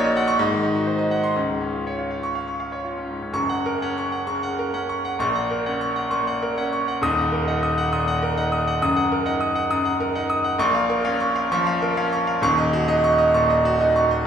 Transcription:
grand piano
Already playing: A#1 A#2 A#3 D#4 F#4 C#5
0.04 D#5
0.17 F#5
0.28 C#6
0.39 G#2
0.51 D#3
0.63 D#4
0.75 F#4
0.87 C5
0.99 D#5
1.11 F#5
1.24 C6
1.36 C#2
1.49 G#2
1.61 C#4
1.74 F4
1.87 C#5
1.99 F4
2.11 F5
2.23 C#6
2.35 F5
2.48 C#6
2.60 F5
2.72 C#5
2.85 F4
2.97 C#4
3.09 G#2
3.22 C#4
3.33 F#1 F#2 C#6
3.49 F#5
3.66 A#4
3.82 C#4 F#5
3.98 C#6
4.12 F#5
4.27 C#3 C#6
4.43 F#5
4.59 A#4
4.74 C#4 F#5
4.89 C#6
5.05 F#5
5.19 A#1 A#2 C#6
5.35 F#5
5.51 A#4
5.66 C#4 F#5
5.81 C#6
5.96 F#5
6.11 A#2 C#6
6.27 F#5
6.42 A#4
6.58 C#4 F#5
6.73 C#6
6.88 F#5
7.02 D#1 D#2 D#6
7.18 F#5
7.32 A#4
7.48 D#4 F#5
7.63 D#6
7.78 F#5
7.93 A#2 D#6
8.08 F#5
8.22 A#4
8.37 D#4 F#5
8.52 D#6
8.67 F#5
8.81 F#1 F#2 D#6
8.96 F#5
9.12 A#4
9.26 D#4 F#5
9.41 D#6
9.55 F#5
9.70 F#2 D#6
9.85 F#5
10.00 A#4
10.15 D#4 F#5
10.30 D#6
10.44 F#5
10.59 A#1 A#2 C#6
10.75 F5
10.90 A#4
11.05 C#4 F5
11.20 C#6
11.36 F5
11.52 F3 C#6
11.67 F5
11.82 A#4
11.97 C#4 F5
12.13 C#6
12.27 F5
12.42 D#1 D#2 C#6
12.58 D#5
12.73 F#4
12.88 D#4 D#5
13.04 C#6
13.18 D#5
13.34 A#2 C#6
13.50 D#5
13.65 F#4
13.81 D#4 D#5
13.96 C#6
14.11 D#5

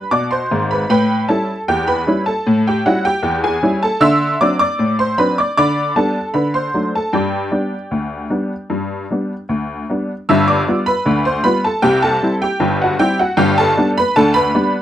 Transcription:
honky-tonk piano
Already playing: B4 B5
0.11 B2 D5 D6
0.31 C5 C6
0.51 G#1 G#2
0.71 B4 B5
0.89 A2 B4 G5 B5
1.28 G3 C#4 E4 A4 A5
1.68 E2 G4 G5
1.88 B4 B5
2.07 G3 C#4 E4
2.26 A4 A5
2.47 A2
2.67 G4 G5
2.86 G3 C#4 E4 F#4 F#5
3.05 G4 G5
3.23 E2
3.44 G#4 G#5
3.63 G3 C#4 E4
3.83 A4 A5
4.00 D3 E5 C6 E6
4.41 F#3 C4 D4 D5 D6
4.59 D5 D6
4.79 A2
4.99 C5 C6
5.18 F#3 C4 D4 B4 B5
5.38 D5 D6
5.57 D3 D5 B5 D6
5.96 G3 B3 D4 A4 A5
6.34 D3 B4 B5
6.54 C5 C6
6.74 F#3 A3 D4
6.95 A4 A5
7.13 G2 G4 D5 G5
7.51 G3 B3 D4
7.91 D2
8.30 G3 B3 D4
8.70 G2
9.11 G3 B3 D4
9.49 D2
9.90 G3 B3 D4
10.29 G1 G2 E5 E6
10.48 D5 D6
10.68 G3 B3 F4
10.86 B4 B5
11.05 D2 D3
11.25 C5 C6
11.44 G3 B3 F4 B4 B5
11.64 A4 A5
11.82 C2 C3 G4 G5
12.02 A4 A5
12.23 G3 C4 E4
12.42 G4 G5
12.60 G1 G2
12.82 F#4 F#5
12.99 G3 C4 E4 G4 G5
13.19 F#4 F#5
13.37 G1 G2 G4 G5
13.58 A4 A5
13.77 G3 B3 D4
13.98 B4 B5
14.16 D2 D3 A4 A5
14.34 B4 B5
14.55 G3 B3 D4

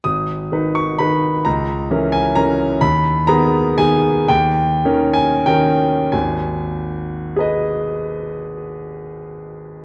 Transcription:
grand piano
0.04 G#1 D#6
0.52 D#3 D#4 B4
0.75 C#6
0.99 D#3 D#4 B4 B5
1.45 C#2 A#5
1.91 E3 C#4 A#4
2.12 G#5
2.35 E3 C#4 A#4 A#5
2.81 D#2 B5
3.27 D#3 B3 G#4 A#5
3.78 D#3 B3 G#4 G#5
4.28 D#2 G5
4.85 D#3 C#4 A#4
5.14 G#5
5.46 D#3 C#4 A#4 G5
6.12 G#1 D#2 G#5
7.36 G#4 B4
7.40 D#5

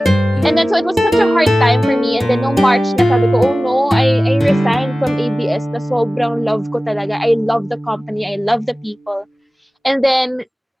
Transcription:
nylon-string guitar
0.06 G2 C5
0.42 A#3 E4
0.97 A4
1.12 A#3 E4 A#4
1.46 A2 A4
1.83 A3 C#4
2.20 A#2
2.57 G3 D4 G4
2.98 A2 F4
3.42 A3 D4
3.91 A2 E4
4.40 D3
4.48 G3 C#4
4.73 A3
5.07 D4

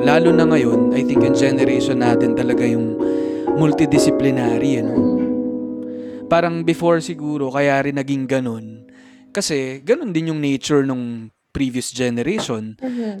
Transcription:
felt piano
Already playing: B3 D#4 F#4 A#4 B4
0.26 B3 D#4 F#4 A#4
0.71 B3 D#4 F#4 B4
1.15 A#2 C#4 D#4 F#4 A#4
1.59 C#4 D#4 F#4 G#4
2.05 C#4 D#4 F#4 A#4
2.52 C#4 D#4 F#4 A#4
2.99 C#4 D#4 F#4 A#4
3.46 C#4 D#4 F#4 A#4 G#5
3.72 F#5
3.94 C#4 D#4 F#4 G#4 D#5
4.44 C#4 D#4 F#4 A#4
4.92 G#1 B3 D#4 G#4
4.97 B4

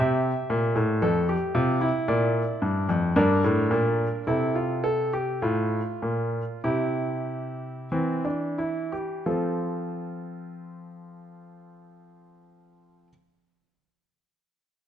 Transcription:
grand piano
0.00 C3 G4 E5
0.50 A#2
0.76 A2
1.02 F2 A4
1.29 G4
1.55 C3 F4
1.81 E4
2.08 A#2 D5
2.62 G2
2.89 F2
3.16 G2 D4 A#4
3.44 A2
3.71 A#2
4.27 C3 E4 A4
4.55 F4
4.84 A4
5.13 G4
5.42 A2 F4
6.02 A#2
6.64 C3 E4 G4
7.92 E3 C4
8.25 D4
8.58 E4
8.92 G4
9.26 F3 C4 F4 A4

